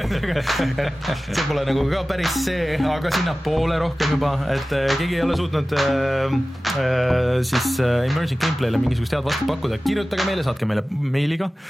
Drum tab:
CP |----x----x--x---|----x-------x---|----x----x--x---|----x-------x---|
CG |-----o---------o|-----o---o------|-----o---------o|-----o---o------|

CP |----x----x--x---|----x-------x---|
CG |-----o---------o|-----o---o------|